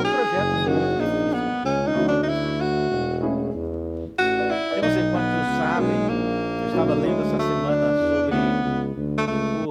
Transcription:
Already playing: A#3 C#4 D#4 F#4
0.04 G#4
0.35 F#1
0.66 A#3 C#4 D#4 F#4 G4
0.75 G#4
0.98 A#1 D#4
1.33 B3
1.52 C#2
1.63 C#2 C#4
1.87 D#4
1.94 D2 A3 C#4 E4 F#4
2.08 D4
2.23 D#4
2.29 E4
2.61 F#4
2.91 E1
3.21 A3 C#4 E4 G#4
3.55 E2
4.07 A1
4.18 A1 F#4
4.39 B4 D5
4.50 E4 D5 F#5
4.71 B4 D5
4.82 B1 D#4
5.16 B3
5.46 C#2
5.76 B1 G#3 A#3 C#4 D#4 F#4
6.09 A#1 A#3
6.72 B1 C#4 E4 F#4 A4
7.03 D2 F#3 G#3 E4 F#4 C#5
7.39 A3
7.69 D4
8.00 E2
8.31 D2 A3 B3 C#4 E4 A4
8.63 C#2
8.96 D2
9.18 A3
9.28 C#2 A3
9.60 C2

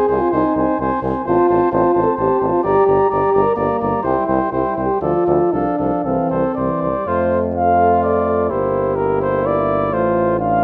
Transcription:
Already playing: G#4
0.09 C2 C4 C5 G#5
0.19 F4
0.31 C2 C4 D#4 C5 G#5
0.56 C2 C4 C5 G#5
0.79 C2 C4 C5 G#5
1.02 C2 C4 C5 G#5
1.25 A1 C4 F4 C5 A5
1.49 A1 C4 C5 A5
1.72 A1 C4 F4 C5 A5
1.94 A1 C4 C5 A5
2.03 A4
2.16 A1 C4 G4 C5 A5
2.40 A1 C4 C5 A5
2.49 F4
2.63 G1 G3 G4 D5 A#5
2.86 G1 G3 D5 A#5
3.10 G1 G3 G4 D5 A#5
3.33 G1 G3 D5 A#5
3.42 A#4
3.56 G1 G3 A#3 D5 A#5
3.79 G1 G3 D5 A#5
4.03 C2 G3 E4 C5 G5
4.27 C2 G3 C5 G5
4.52 C2 G3 E4 C5 G5
4.76 C2 G3 C5 G5
4.86 G4
5.01 D2 F3 F4 A4 D5
5.26 D2 F3 A4 D5
5.52 C2 F3 D4 A4 F5
5.78 C2 F3 A4 F5
6.04 C2 E3 C4 A4 F5
6.30 C2 A4 C5
6.55 C2 E3 C5 D5
6.83 C2 C5
6.92 G3
7.07 F2 A3 F4 C5
7.55 A3 F4 A4 F5
8.03 D5
8.49 G1 A#3 E4 G4 C5
8.96 A#3 E4 A#4
9.22 C5
9.45 E4 D5
9.92 A1 A3 F4 C5
10.40 A3 D4 F4 F5

